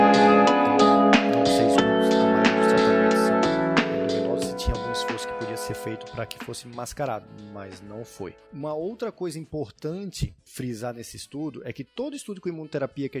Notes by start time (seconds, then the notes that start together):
Already playing: F3 G#3 C#4 D4 G#4 B4 D5 F5
0.14 tambourine, shaker
0.47 B3 B4, closed hi-hat
0.76 C#4 G#4 B4 D5, closed hi-hat, tambourine, shaker
0.81 G#3 E5
0.87 F5
1.14 snare, clap, closed hi-hat
1.45 kick, tambourine, shaker
1.74 F#3 C#4 F#4
1.78 E3 A3 C#4 A4 B4 E5, kick, closed hi-hat
2.11 closed hi-hat, tambourine, shaker
2.45 snare, clap, closed hi-hat
2.76 kick, snare, tambourine, shaker
3.11 closed hi-hat
3.43 E3 E4, kick, closed hi-hat, tambourine, shaker
3.75 F#3 C#4 G#4 A4 B4, snare, clap, closed hi-hat
4.09 tambourine, shaker
4.42 G#3 B3 F4 B4, kick, closed hi-hat
4.75 kick, closed hi-hat, tambourine, shaker
5.08 snare, clap, closed hi-hat
5.41 tambourine, shaker
5.75 closed hi-hat
6.07 closed hi-hat, tambourine, shaker
6.41 snare, clap, closed hi-hat
6.73 kick, tambourine, shaker
7.06 E3 A3 C#4 A4, kick, closed hi-hat
7.38 closed hi-hat, tambourine, shaker
7.72 snare, clap, closed hi-hat
8.04 kick, snare, tambourine, shaker
8.38 closed hi-hat
8.70 kick, closed hi-hat, tambourine, shaker
9.05 snare, clap, closed hi-hat
9.36 tambourine, shaker